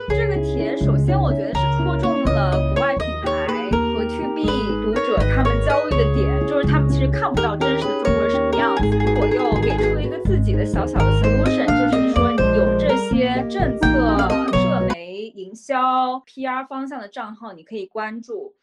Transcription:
0.08 upright bass C#2, nylon-string guitar C#3, mandolin G#4
0.35 nylon-string guitar C#4 D#4 E4
0.58 nylon-string guitar C#4 D#4 E4
0.81 upright bass C#2, nylon-string guitar G#3
1.07 nylon-string guitar C#4 D#4 E4 C#5
1.29 nylon-string guitar C#4 D#4 E4 E5
1.53 upright bass C#2, nylon-string guitar C#3, mandolin A#4
1.78 nylon-string guitar A#3 C#4 E4
2.03 nylon-string guitar A#3 C#4 E4, mandolin C#5
2.25 upright bass C#2, nylon-string guitar C#3, mandolin D#5
2.52 nylon-string guitar A#3 C#4 E4, mandolin D#5
2.76 nylon-string guitar A#3 C#4 E4, mandolin C#5
2.97 upright bass D#2, nylon-string guitar D#3, mandolin D#5
3.23 nylon-string guitar A#3 D#4 G4, mandolin C#5
3.46 nylon-string guitar A#3 D#4 G4, clarinet G#4, mandolin B4
3.70 upright bass D#2, nylon-string guitar A#3, clarinet G4, mandolin A#4
3.98 nylon-string guitar A#3 D#4 G4
4.21 nylon-string guitar A#3 D#4 G4
4.43 upright bass G#1, nylon-string guitar G#3, clarinet G#4
4.48 mandolin B4
4.70 nylon-string guitar D#4 G#4 B4
4.92 nylon-string guitar D#4 G#4 B4, clarinet A#4, mandolin C#5
5.17 upright bass G#1, nylon-string guitar D#3, clarinet B4, mandolin D#5
5.44 nylon-string guitar D#4 G#4 B4, clarinet A#4, mandolin C#5
5.67 nylon-string guitar D#4 G#4 B4, clarinet B4, mandolin D#5
5.91 upright bass C#2, nylon-string guitar C#3, clarinet G#4, mandolin C#5
6.15 nylon-string guitar C#4 E4 G#4
6.41 nylon-string guitar C#4 E4 G#4
6.63 upright bass C#2, nylon-string guitar G#3
6.89 nylon-string guitar C#4 E4 G#4
7.12 nylon-string guitar C#4 E4 G#4
7.34 upright bass D#2, nylon-string guitar D#3, clarinet G4, mandolin A#4
7.59 nylon-string guitar C#4 D#4 G4, clarinet G4, mandolin A#4
7.81 nylon-string guitar C#4 D#4 G4, clarinet G#4, mandolin B4
8.05 upright bass D#2, nylon-string guitar A#3, clarinet A#4, mandolin C#5
8.33 nylon-string guitar C#4 D#4 G4
8.53 clarinet G4, mandolin A#4
8.57 nylon-string guitar C#4 D#4 G4
8.77 upright bass G#1, nylon-string guitar G#3, clarinet D#4, mandolin G#4
8.83 mandolin G#4
8.92 mandolin G#4
9.00 mandolin G#4
9.04 nylon-string guitar F#4 G#4 B4, mandolin G#4
9.15 mandolin G#4
9.22 mandolin G#4
9.30 nylon-string guitar F#4 G#4 B4, mandolin G#4
9.39 mandolin G#4
9.45 mandolin G#4
9.52 upright bass G#1, nylon-string guitar D#3, mandolin G#4
9.62 mandolin G#4
9.70 mandolin G#4
9.78 nylon-string guitar F#4 G#4 B4, mandolin G#4
9.83 mandolin G#4
10.03 nylon-string guitar F#4 G#4 B4
10.25 upright bass G#1, nylon-string guitar G#3
10.53 nylon-string guitar D#4 G#4 C5
10.73 upright bass D#2, nylon-string guitar D#4 G#4 C5
10.96 upright bass G#1, clarinet D#3, nylon-string guitar D#3, mandolin A#4
11.21 clarinet G#3, nylon-string guitar D#4 G#4 C5, mandolin C5
11.44 clarinet C4, nylon-string guitar D#4 G#4 C5, mandolin D#5
11.66 upright bass A#1, clarinet D4, mandolin F5
11.71 nylon-string guitar A#3
11.92 clarinet C4, nylon-string guitar G#4 D5, mandolin D#5
11.96 nylon-string guitar A#4
12.13 upright bass F2, clarinet A#3, mandolin D5
12.18 nylon-string guitar G#4 A#4 D5
12.38 upright bass A#1, clarinet G#3, mandolin C5
12.43 nylon-string guitar F3
12.66 nylon-string guitar G#4 A#4 D5
12.86 clarinet G3, nylon-string guitar G#4 A#4 D5, mandolin A#4
13.11 upright bass A#1, nylon-string guitar A#3
13.35 nylon-string guitar G4 A#4 D#5
13.60 upright bass A#1, nylon-string guitar G4 A#4 D#5
13.81 upright bass A#1, nylon-string guitar A#3, clarinet D#4, mandolin G5
14.09 nylon-string guitar G4 A#4 D#5
14.16 clarinet C#4, mandolin F5
14.30 clarinet C4, nylon-string guitar G4 A#4 D#5, mandolin D#5
14.46 clarinet C4, mandolin D#5
14.51 upright bass B1, clarinet F#3, nylon-string guitar B3, mandolin C#5
14.81 nylon-string guitar F#4 B4 D#5
14.89 clarinet G#3, mandolin B4

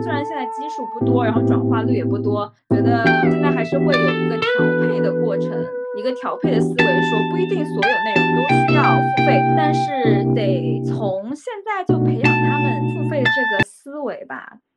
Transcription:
Already playing: reed electric piano A2 B3 C4 E4 G4, lead electric guitar A4
1.01 reed electric piano A2 B3 C4 E4 G4
1.36 reed electric piano A2 B3 C4 E4 G4
2.71 reed electric piano A2 B3 C4 E4 G4
3.04 reed electric piano E3 B3 D4 F#4 G4, lead electric guitar G5
3.22 reed electric piano E3 B3 D4 F#4 G4
3.27 lead electric guitar E5
3.72 reed electric piano E3 B3 D4 F#4 G4
3.94 lead electric guitar D5
4.08 lead electric guitar A4
4.42 lead electric guitar B4
4.59 reed electric piano E3 B3 D4 F#4 A4
6.44 reed electric piano E3 B3 D4 F#4 G4
6.78 reed electric piano E3 B3 D4 F#4 G4, lead electric guitar A5
7.83 lead electric guitar A5
8.15 reed electric piano E3 B3 D4 F#4 G4, lead electric guitar A5
8.49 reed electric piano C3 A#3 D4 E4 G4, lead electric guitar G5
8.68 reed electric piano C3 A#3 D4 E4 G4, lead electric guitar E5
8.84 lead electric guitar G5
9.17 reed electric piano C3 A#3 D4 E4 G4, lead electric guitar G5
10.04 reed electric piano C3 A#3 D4 E4 G4
11.89 reed electric piano B2 A3 D4 D#4 F#4
12.23 reed electric piano B2 A3 D4 D#4 F#4, lead electric guitar A5
13.26 lead electric guitar A5
13.59 reed electric piano B2 A3 D4 F#4, lead electric guitar A5

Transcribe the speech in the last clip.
虽然现在基数不多，然后转化率也不多，觉得现在还是会有一个调配的过程，一个调配的思维，说不一定所有内容都需要付费，但是得。从现在就培养他们付费的这个思维吧。